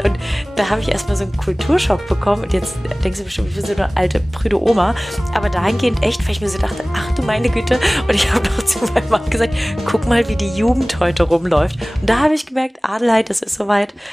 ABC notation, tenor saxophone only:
X:1
M:4/4
L:1/16
Q:1/4=117
K:Eb
V:1 name="Tenor saxophone"
F =E D _D2 =D E F2 z3 A B2 B | A3 A3 B2 z8 | z4 G B2 B F3 G3 F2 | z2 G2 (3E2 F2 F2 G2 F2 B2 G2- |
G4 F2 E8 _D2- | _D6 z8 F2 |]